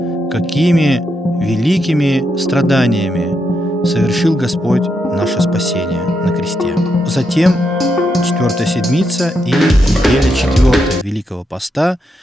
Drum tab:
CC |----------------|----------------|----------------|----------------|
HH |----------------|----------------|----------------|----------------|
TB |--xx--x---x---xx|--xx--x---x---xx|--xx--x---x---xx|--xx--x---x---xx|
SD |----------------|----------------|----------------|----------------|
BD |----------------|----------------|----------------|----------------|

CC |----------------|----------------|----------------|x---------------|
HH |----------------|----------------|----------------|x-xxx-oxx-xxx-o-|
TB |--xx--x---x---xx|--xx--x---x---xx|--xx--x---x-----|--xx--x---x---x-|
SD |----------------|----------------|--------------oo|---ro----r--o---|
BD |----------------|----------------|----------------|o---------o-----|